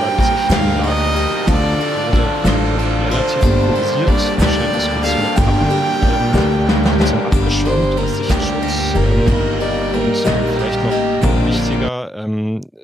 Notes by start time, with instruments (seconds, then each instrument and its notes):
Already playing: steel-string acoustic guitar G3 A#3 G4, overdriven electric guitar G3 D4 A#4, fiddle G5, tonewheel organ G5 A#5
0.17 steel-string acoustic guitar G3 A#3 G4, overdriven electric guitar D4 A#4, kick, ride
0.49 upright bass D2, steel-string acoustic guitar G2 D3 G3 A#3 G4, overdriven electric guitar A#4, fiddle F5, snare, ride, shaker
0.54 overdriven electric guitar D4
0.81 steel-string acoustic guitar G3 A#3 G4, overdriven electric guitar D4, ride
0.86 overdriven electric guitar A#4, fiddle D#5
1.14 steel-string acoustic guitar G3 A#3 G4, overdriven electric guitar D4 A#4, ride
1.31 shaker
1.47 upright bass D2, steel-string acoustic guitar D3 F3 D4 F4 A4, tonewheel organ F5 D6, kick, ride, shaker
1.51 fiddle D5
1.80 steel-string acoustic guitar D4 F4 A4, ride
2.11 overdriven electric guitar D3, steel-string acoustic guitar F3 D4 F4 A4, kick, ride
2.44 upright bass A1, steel-string acoustic guitar D3 F3 D4 F4 A4, snare, ride, shaker
2.76 overdriven electric guitar D3, steel-string acoustic guitar F3 D4 F4 A4, ride
3.10 steel-string acoustic guitar D4 F4 A4, fiddle C5, ride
3.26 shaker
3.41 upright bass G1, steel-string acoustic guitar G2 D3 G3 A#3 D4 A4, overdriven electric guitar G4, tonewheel organ G5 A5, kick, crash, shaker
3.74 steel-string acoustic guitar G3 A#3 D4 A4, overdriven electric guitar G4, ride
4.06 steel-string acoustic guitar G3 A#3 D4 A4, overdriven electric guitar G4, fiddle D5, kick, ride
4.38 upright bass D2, steel-string acoustic guitar G2 D3 G3 A#3 D4 A4, overdriven electric guitar G4, fiddle D5, ride, shaker
4.42 snare
4.72 steel-string acoustic guitar G3 A#3 D4 A4, overdriven electric guitar G4, ride
5.03 steel-string acoustic guitar G3 A#3 D4 A4, overdriven electric guitar G4, fiddle F5, ride
5.21 shaker
5.29 fiddle F5
5.36 upright bass G1, steel-string acoustic guitar G2 D3 G3 A#3 D4 G4, tonewheel organ A#4 D6, fiddle G5, kick, ride, shaker
5.53 shaker
5.69 steel-string acoustic guitar G3 A#3 D4 G4, ride, shaker
6.01 steel-string acoustic guitar G3 A#3 D4 G4, kick, ride
6.33 upright bass D2, steel-string acoustic guitar G2 D3 G3 A#3 D4 G4, snare, shaker
6.51 shaker
6.66 steel-string acoustic guitar G3 A#3 D4 G4, snare
6.83 snare, shaker
6.99 steel-string acoustic guitar G3 A#3 D4 G4, snare, shaker
7.31 upright bass G1, steel-string acoustic guitar G2 D3 G3 A#3 D4 G4, tonewheel organ A#4 G5 D6, kick, crash, shaker
7.65 steel-string acoustic guitar G3 A#3 D4 G4, fiddle C5, ride, shaker
7.82 shaker
7.97 overdriven electric guitar G2 D3, steel-string acoustic guitar G3 A#3 D4 G4, fiddle A#4, ride
8.29 upright bass D2, steel-string acoustic guitar G2 D3 G3 A#3 D4 G4, fiddle G4, kick, snare, ride, shaker
8.47 shaker
8.61 steel-string acoustic guitar G3 A#3 D4 G4, ride
8.94 upright bass G1, overdriven electric guitar G2 D3, steel-string acoustic guitar G3 A#3 D4 G4, fiddle A#4, ride, shaker
9.26 upright bass G1, steel-string acoustic guitar G2 D#3 G3 A#3 D#4 G4, tonewheel organ A#5, kick, ride, shaker
9.59 steel-string acoustic guitar G3 A#3 D#4 G4, fiddle D5, ride, shaker
9.77 shaker
9.91 steel-string acoustic guitar G3 A#3 D#4 G4, fiddle A#4, ride
10.24 upright bass A#1, steel-string acoustic guitar G2 D#3 G3 A#3 D#4 G4, snare, ride, shaker
10.42 shaker
10.56 steel-string acoustic guitar G3 A#3 D#4 G4, fiddle G4, ride
10.90 upright bass A1, steel-string acoustic guitar G3 A#3 D#4 G4, ride, shaker
11.21 upright bass A#1, steel-string acoustic guitar A#2 D3 F3 A#3 D4 A#4, tonewheel organ A#4 F5 D6, kick, crash, shaker
11.54 steel-string acoustic guitar F3 A#3 D4 A#4, ride, shaker
11.72 shaker